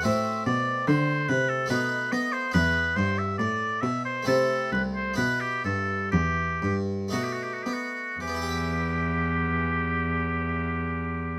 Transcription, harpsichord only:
<<
  \new Staff \with { instrumentName = "Harpsichord" } { \time 3/4 \key e \minor \tempo 4 = 65 <a c' fis'>2 <a b dis'>4 | <b e'>2 <a c' e'>4 | <b e'>2 <a dis' fis'>4 | <e b e' g' e''>2. | }
  \new Staff \with { instrumentName = "Harpsichord" } { \clef bass \time 3/4 \key e \minor a,8 b,8 d8 c8 b,8 b8 | e,8 g,8 a,8 b,8 c8 c,8 | b,8 g,8 e,8 g,8 b,8 b8 | r2. | }
>>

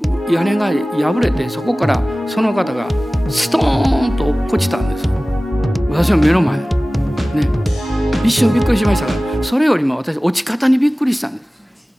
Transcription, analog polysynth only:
\new Staff \with { instrumentName = "Analog polysynth" } { \time 4/4 \key aes \major \tempo 4 = 126 <c' ees' aes'>1 | <bes ees' aes'>1 | <bes des' ges'>1 | <aes des' f'>1 |
<c' ees' aes'>4~ <c' ees' aes'>16 r16 <c' ees' aes'>8. <c' ees' aes'>4. r16 | }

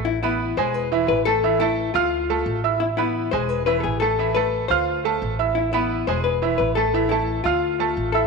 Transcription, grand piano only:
\new Staff \with { instrumentName = "Grand piano" } { \time 4/4 \key a \minor \tempo 4 = 174 r8 <b b' b''>4 <gis gis' gis''>4 <e e' e''>4 <a a' a''>8 | <e e' e''>8 <a a' a''>4 <f' f'' f'''>4 <a a' a''>4 <e' e'' e'''>8~ | <e' e'' e'''>8 <b b' b''>4 <gis gis' gis''>4 <e e' e''>4 <a a' a''>8 | <e e' e''>8 <a a' a''>4 <f' f'' f'''>4 <a a' a''>4 <e' e'' e'''>8~ |
<e' e'' e'''>8 <b b' b''>4 <gis gis' gis''>4 <e e' e''>4 <a a' a''>8 | <e e' e''>8 <a a' a''>4 <f' f'' f'''>4 <a a' a''>4 <e' e'' e'''>8 | }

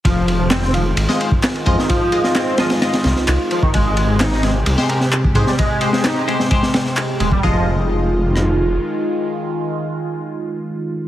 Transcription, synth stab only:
\new Staff \with { instrumentName = "Synth stab" } { \time 4/4 \key f \minor \tempo 4 = 130 r2 r16 <aes f' ees''>16 <aes f' c''>16 r8. <aes f' ees''>16 r16 | r8 <aes f' ees''>16 <aes f' ees''>8. <aes f' ees''>8 <aes f' ees''>2 | r2 r16 <aes g' c''>16 <aes g' bes'>16 r8. <aes g' c''>16 r16 | r8 <aes g' c''>16 <aes g' c''>8. <aes g' c''>8 <aes g' c''>2 |
<aes f' ees''>1~ | <aes f' ees''>1 | }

